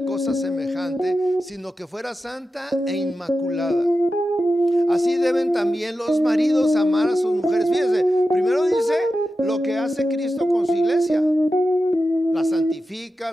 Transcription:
0, 0, Header, 1, 2, 480
1, 0, Start_track
1, 0, Key_signature, -5, "major"
1, 0, Tempo, 418994
1, 1332, Time_signature, 4, 2, 24, 8
1, 15220, End_track
2, 0, Start_track
2, 0, Title_t, "Tonewheel organ"
2, 0, Program_c, 0, 16
2, 0, Note_on_c, 0, 61, 73
2, 320, Note_on_c, 0, 60, 53
2, 330, Note_off_c, 0, 61, 0
2, 352, Note_on_c, 0, 61, 85
2, 374, Note_off_c, 0, 60, 0
2, 1106, Note_off_c, 0, 61, 0
2, 1139, Note_on_c, 0, 66, 87
2, 1597, Note_off_c, 0, 66, 0
2, 3116, Note_on_c, 0, 61, 73
2, 3550, Note_off_c, 0, 61, 0
2, 3765, Note_on_c, 0, 61, 70
2, 4240, Note_on_c, 0, 65, 89
2, 4248, Note_off_c, 0, 61, 0
2, 4679, Note_off_c, 0, 65, 0
2, 4722, Note_on_c, 0, 68, 83
2, 5024, Note_on_c, 0, 65, 72
2, 5031, Note_off_c, 0, 68, 0
2, 6586, Note_off_c, 0, 65, 0
2, 6966, Note_on_c, 0, 63, 74
2, 7581, Note_off_c, 0, 63, 0
2, 7595, Note_on_c, 0, 63, 88
2, 8067, Note_on_c, 0, 66, 92
2, 8086, Note_off_c, 0, 63, 0
2, 8474, Note_off_c, 0, 66, 0
2, 8519, Note_on_c, 0, 64, 58
2, 8541, Note_on_c, 0, 65, 88
2, 8555, Note_off_c, 0, 64, 0
2, 8732, Note_off_c, 0, 65, 0
2, 8746, Note_on_c, 0, 65, 69
2, 8854, Note_off_c, 0, 65, 0
2, 8872, Note_on_c, 0, 66, 92
2, 9471, Note_off_c, 0, 66, 0
2, 9514, Note_on_c, 0, 66, 93
2, 9986, Note_on_c, 0, 70, 101
2, 10005, Note_off_c, 0, 66, 0
2, 10433, Note_off_c, 0, 70, 0
2, 10467, Note_on_c, 0, 68, 87
2, 10606, Note_off_c, 0, 68, 0
2, 10757, Note_on_c, 0, 61, 78
2, 11371, Note_off_c, 0, 61, 0
2, 11442, Note_on_c, 0, 61, 81
2, 11880, Note_off_c, 0, 61, 0
2, 11921, Note_on_c, 0, 65, 92
2, 12200, Note_off_c, 0, 65, 0
2, 12242, Note_on_c, 0, 65, 86
2, 12674, Note_off_c, 0, 65, 0
2, 12713, Note_on_c, 0, 63, 71
2, 13148, Note_off_c, 0, 63, 0
2, 13199, Note_on_c, 0, 66, 88
2, 13667, Note_on_c, 0, 64, 80
2, 13677, Note_off_c, 0, 66, 0
2, 14568, Note_off_c, 0, 64, 0
2, 15220, End_track
0, 0, End_of_file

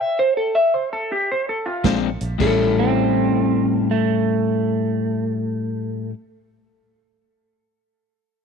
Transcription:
0, 0, Header, 1, 6, 480
1, 0, Start_track
1, 0, Tempo, 556070
1, 156, Time_signature, 4, 2, 24, 8
1, 7285, End_track
2, 0, Start_track
2, 0, Title_t, "Clean electric guitar"
2, 0, Program_c, 0, 27
2, 4, Note_on_c, 0, 76, 82
2, 156, Note_off_c, 0, 76, 0
2, 165, Note_on_c, 0, 72, 89
2, 316, Note_off_c, 0, 72, 0
2, 320, Note_on_c, 0, 69, 85
2, 474, Note_off_c, 0, 69, 0
2, 475, Note_on_c, 0, 76, 91
2, 631, Note_off_c, 0, 76, 0
2, 639, Note_on_c, 0, 72, 79
2, 793, Note_off_c, 0, 72, 0
2, 801, Note_on_c, 0, 69, 91
2, 954, Note_off_c, 0, 69, 0
2, 965, Note_on_c, 0, 67, 76
2, 1116, Note_off_c, 0, 67, 0
2, 1135, Note_on_c, 0, 72, 84
2, 1282, Note_off_c, 0, 72, 0
2, 1287, Note_on_c, 0, 69, 92
2, 1431, Note_on_c, 0, 65, 90
2, 1437, Note_off_c, 0, 69, 0
2, 1690, Note_off_c, 0, 65, 0
2, 2083, Note_on_c, 0, 69, 78
2, 5260, Note_off_c, 0, 69, 0
2, 7285, End_track
3, 0, Start_track
3, 0, Title_t, "Clean electric guitar"
3, 0, Program_c, 1, 27
3, 2411, Note_on_c, 1, 60, 81
3, 3336, Note_off_c, 1, 60, 0
3, 3375, Note_on_c, 1, 57, 82
3, 5266, Note_off_c, 1, 57, 0
3, 7285, End_track
4, 0, Start_track
4, 0, Title_t, "Clean electric guitar"
4, 0, Program_c, 2, 27
4, 1589, Note_on_c, 2, 46, 82
4, 1592, Note_on_c, 2, 56, 82
4, 1596, Note_on_c, 2, 60, 94
4, 1599, Note_on_c, 2, 62, 85
4, 1797, Note_off_c, 2, 46, 0
4, 1798, Note_off_c, 2, 56, 0
4, 1800, Note_off_c, 2, 60, 0
4, 1802, Note_off_c, 2, 62, 0
4, 2059, Note_on_c, 2, 45, 84
4, 2073, Note_on_c, 2, 55, 103
4, 2084, Note_on_c, 2, 61, 95
4, 2094, Note_on_c, 2, 64, 99
4, 5283, Note_off_c, 2, 45, 0
4, 5290, Note_off_c, 2, 55, 0
4, 5296, Note_off_c, 2, 61, 0
4, 5300, Note_off_c, 2, 64, 0
4, 7285, End_track
5, 0, Start_track
5, 0, Title_t, "Fingered electric bass"
5, 0, Program_c, 3, 33
5, 1593, Note_on_c, 3, 34, 84
5, 1879, Note_off_c, 3, 34, 0
5, 1910, Note_on_c, 3, 34, 83
5, 2061, Note_off_c, 3, 34, 0
5, 2076, Note_on_c, 3, 33, 94
5, 5257, Note_off_c, 3, 33, 0
5, 7285, End_track
6, 0, Start_track
6, 0, Title_t, "Drums"
6, 1589, Note_on_c, 9, 42, 90
6, 1592, Note_on_c, 9, 36, 88
6, 1595, Note_on_c, 9, 38, 105
6, 1675, Note_off_c, 9, 42, 0
6, 1678, Note_off_c, 9, 36, 0
6, 1681, Note_off_c, 9, 38, 0
6, 1904, Note_on_c, 9, 42, 59
6, 1990, Note_off_c, 9, 42, 0
6, 2071, Note_on_c, 9, 49, 84
6, 2073, Note_on_c, 9, 36, 93
6, 2158, Note_off_c, 9, 49, 0
6, 2159, Note_off_c, 9, 36, 0
6, 7285, End_track
0, 0, End_of_file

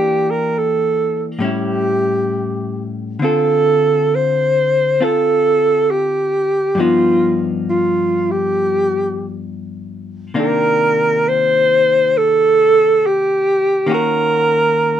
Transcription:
0, 0, Header, 1, 3, 480
1, 0, Start_track
1, 0, Tempo, 895522
1, 1710, Time_signature, 4, 2, 24, 8
1, 3148, Tempo, 886263
1, 8087, End_track
2, 0, Start_track
2, 0, Title_t, "Alto saxophone"
2, 0, Program_c, 0, 65
2, 0, Note_on_c, 0, 67, 73
2, 165, Note_on_c, 0, 70, 62
2, 173, Note_off_c, 0, 67, 0
2, 311, Note_on_c, 0, 69, 68
2, 319, Note_off_c, 0, 70, 0
2, 676, Note_off_c, 0, 69, 0
2, 794, Note_on_c, 0, 67, 71
2, 1558, Note_off_c, 0, 67, 0
2, 1739, Note_on_c, 0, 69, 83
2, 2225, Note_on_c, 0, 72, 81
2, 2233, Note_off_c, 0, 69, 0
2, 2702, Note_on_c, 0, 69, 84
2, 2710, Note_off_c, 0, 72, 0
2, 3168, Note_on_c, 0, 67, 78
2, 3176, Note_off_c, 0, 69, 0
2, 3652, Note_on_c, 0, 65, 81
2, 3660, Note_off_c, 0, 67, 0
2, 4029, Note_off_c, 0, 65, 0
2, 4136, Note_on_c, 0, 65, 73
2, 4468, Note_on_c, 0, 67, 76
2, 4476, Note_off_c, 0, 65, 0
2, 5087, Note_off_c, 0, 67, 0
2, 5599, Note_on_c, 0, 70, 87
2, 6078, Note_on_c, 0, 72, 99
2, 6086, Note_off_c, 0, 70, 0
2, 6561, Note_on_c, 0, 69, 101
2, 6570, Note_off_c, 0, 72, 0
2, 7043, Note_on_c, 0, 67, 78
2, 7051, Note_off_c, 0, 69, 0
2, 7496, Note_off_c, 0, 67, 0
2, 7518, Note_on_c, 0, 70, 85
2, 8087, Note_off_c, 0, 70, 0
2, 8087, End_track
3, 0, Start_track
3, 0, Title_t, "Hollow-body jazz guitar"
3, 0, Program_c, 1, 26
3, 0, Note_on_c, 1, 52, 41
3, 0, Note_on_c, 1, 58, 45
3, 0, Note_on_c, 1, 62, 48
3, 0, Note_on_c, 1, 67, 52
3, 743, Note_on_c, 1, 45, 44
3, 745, Note_off_c, 1, 52, 0
3, 752, Note_on_c, 1, 55, 43
3, 753, Note_off_c, 1, 58, 0
3, 757, Note_off_c, 1, 62, 0
3, 760, Note_off_c, 1, 67, 0
3, 760, Note_on_c, 1, 61, 44
3, 774, Note_on_c, 1, 64, 44
3, 1709, Note_off_c, 1, 45, 0
3, 1712, Note_on_c, 1, 50, 45
3, 1713, Note_off_c, 1, 55, 0
3, 1717, Note_off_c, 1, 61, 0
3, 1724, Note_off_c, 1, 64, 0
3, 1727, Note_on_c, 1, 60, 47
3, 1732, Note_on_c, 1, 65, 46
3, 1740, Note_on_c, 1, 69, 47
3, 2676, Note_off_c, 1, 60, 0
3, 2682, Note_off_c, 1, 65, 0
3, 2683, Note_on_c, 1, 60, 31
3, 2685, Note_off_c, 1, 69, 0
3, 2688, Note_on_c, 1, 65, 37
3, 2692, Note_on_c, 1, 69, 37
3, 3623, Note_on_c, 1, 43, 43
3, 3630, Note_off_c, 1, 50, 0
3, 3635, Note_off_c, 1, 60, 0
3, 3637, Note_on_c, 1, 53, 45
3, 3638, Note_off_c, 1, 65, 0
3, 3640, Note_off_c, 1, 69, 0
3, 3648, Note_on_c, 1, 59, 46
3, 3651, Note_on_c, 1, 63, 47
3, 5549, Note_off_c, 1, 43, 0
3, 5556, Note_off_c, 1, 53, 0
3, 5561, Note_off_c, 1, 59, 0
3, 5563, Note_off_c, 1, 63, 0
3, 5569, Note_on_c, 1, 48, 40
3, 5573, Note_on_c, 1, 58, 44
3, 5577, Note_on_c, 1, 51, 41
3, 5579, Note_on_c, 1, 62, 47
3, 7470, Note_off_c, 1, 51, 0
3, 7476, Note_off_c, 1, 58, 0
3, 7477, Note_off_c, 1, 48, 0
3, 7477, Note_on_c, 1, 51, 44
3, 7482, Note_on_c, 1, 58, 44
3, 7483, Note_off_c, 1, 62, 0
3, 7493, Note_on_c, 1, 61, 46
3, 7502, Note_on_c, 1, 66, 52
3, 8087, Note_off_c, 1, 51, 0
3, 8087, Note_off_c, 1, 58, 0
3, 8087, Note_off_c, 1, 61, 0
3, 8087, Note_off_c, 1, 66, 0
3, 8087, End_track
0, 0, End_of_file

